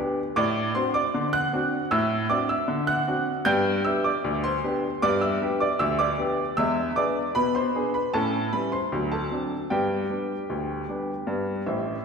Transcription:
upright piano
0.00 B3 D4 G4
0.36 A2 D5 D6
0.75 C4 D4 F#4 C5 C6
0.94 D5 D6
1.14 D3
1.33 F#5 F#6
1.53 C4 D4 F#4
1.91 A2 E5 E6
2.30 C4 D4 F#4 D5 D6
2.49 E5 E6
2.68 D3
2.87 F#5 F#6
3.07 C4 D4 F#4
3.45 G2 B3 G5 G6
3.85 B3 D4 G4 E5 E6
4.04 D5 D6
4.24 D2
4.44 C5 C6
4.64 B3 D4 G4
5.02 G2 B3 D5 D6
5.21 E5 E6
5.41 B3 D4 G4
5.60 D5 D6
5.79 D2 E5 E6
5.99 D5 D6
6.18 B3 D4 G4
6.57 E2 G#3 E5 E6
6.96 B3 D4 G#4 D5 D6
7.35 B2 B4 B5
7.55 C5 C6
7.75 B3 D4 G#4
7.94 B4 B5
8.14 A2 C#4 A4 A5
8.53 G3 C#4 E4 B4 B5
8.72 C5 C6
8.92 D2 F#3
9.12 A4 A5
9.31 F#3 C4 D4
9.70 G2 B3 G4 G5
10.10 G3 B3 D4
10.50 D2
10.89 G3 B3 D4
11.27 G2 B3
11.66 A1 A2 C5 E5

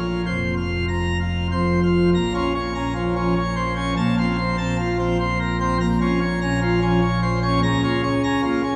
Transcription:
pipe organ
Already playing: A#1 A#2 F4
0.26 F1 F2 C5
0.57 F4
0.88 A#5
1.20 F4
1.52 F1 F2 C5
1.83 F4
2.15 A#1 A#2 A#5
2.34 C#4 F4
2.55 C#5
2.75 C#4 A#5
2.95 F3 F4
3.15 F3 C#4
3.35 C#5
3.56 C5
3.76 C#4 C#5
3.97 A#1 A#2 A5
4.18 C4 F4
4.38 C5
4.58 C4 A5
4.79 F3 F4
4.99 F3 C4
5.20 C5
5.40 A#4
5.60 C4 C5
5.81 A#1 A#2 A#5
6.01 C#4 F4
6.21 C#5
6.41 C#4 A#5
6.61 F3 F4
6.82 F3 C#4
7.02 C#5
7.22 C5
7.43 C#4 C#5
7.63 C#2 C#3 A#5
7.84 C#4 F4
8.03 C#5
8.23 C#4 A#5
8.43 A#3 F4
8.63 C#4

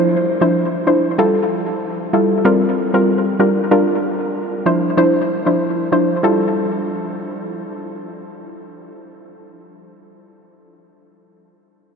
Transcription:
synth pluck
0.41 F3 D4 E4 C5
0.87 F3 D4 E4 C5
1.18 G3 E4 F4 A4
2.13 G3 E4 F4 A4
2.45 G3 C4 F4 A#4
2.94 G3 C4 F4 A#4
3.39 G3 D4 F4 A#4
3.71 G3 D4 F4 A#4
4.66 F3 D4 E4 C5
4.97 F3 D4 E4 C5
5.46 F3 D4 E4 C5
5.92 F3 D4 E4 C5
6.23 G3 E4 F4 A4

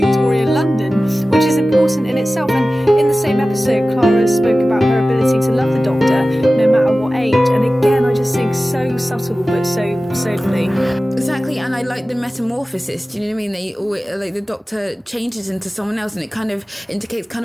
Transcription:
nylon-string guitar
0.02 C3 G4
0.47 D#4
0.91 G3
1.33 D#4 A#4
1.72 G3 C5
2.12 D#4
2.48 C3 A#4
2.87 C4 G#4
3.26 G#3 G4
3.65 C4
4.03 G#3 F4
4.43 C4
4.81 C3 G4
5.21 C4
5.61 D#3
6.01 C4 A#4
6.43 D#4 C5
6.88 C4
7.33 C3 B4
7.82 B3 G#4
8.34 F3 G4
8.89 B3
9.47 F3 F4
10.10 C3
10.15 B3
10.44 G3
10.76 C4

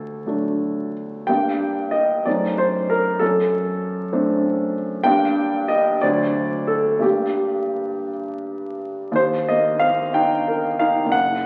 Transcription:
grand piano
Already playing: D2 A4
0.26 F#3 A3 D4
1.27 G2 G3 A#3 D4 G5
1.91 D#5
2.25 F#2 A3 C4 D#4 D5
2.58 C5
2.90 A#4
3.19 F#2 A4
4.12 A3 C4 D4
5.04 G2 A#3 D4 G5
5.68 D#5
6.01 D2 F#3 C4 D4 D5
6.67 A4
6.99 G2 G3 A#3 D4 G4
9.12 D#2 C5
9.49 A#3 D#5
9.79 C4 F5
10.14 D#4 G5
10.48 A#4
10.79 D#4 F5
11.06 F#1
11.12 F#5

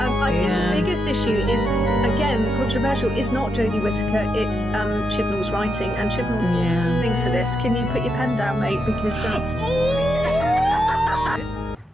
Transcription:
pipe organ
Already playing: G#1 G#2
0.05 G#4 C#5
0.27 G#3 A#4
0.47 G#1 G#2 B4
0.67 G#3
0.89 G#4
1.06 G#3
1.26 G1 G2 A#4
1.47 A#3 B4
1.66 C#4 C#5
1.87 A#3 B4
2.08 G#3 A#4
2.26 A#3
2.46 C#4
2.66 A#3
2.88 G#3 D#5
3.08 A#3
3.28 C#4
3.50 A#3
3.69 G#1 G#2 D#5
3.88 G#3
4.10 G#4
4.28 G#3
4.49 F#3
4.70 G#3
4.90 G#4
5.10 G#3
5.32 A#1 A#2
5.51 G3
5.75 G4
5.95 G3
6.18 B1 B2 G#5
6.40 B3
6.62 B4
6.82 B3
7.04 A#3 F#5
7.25 B3
7.45 B4
7.68 B3
7.87 C#2 C#3 E5
8.08 A3
8.29 A4
8.49 A3
8.69 D#1 D#2 D#5
8.90 G3
9.10 G4
9.32 G3
9.53 E1 E2
9.75 G#3
9.96 G#4 C#5
10.19 G#3
10.40 D#1 D#2 A#4
10.64 G3
10.86 G4
11.10 G3
11.32 G#1 G#2 A#4
11.55 G#3

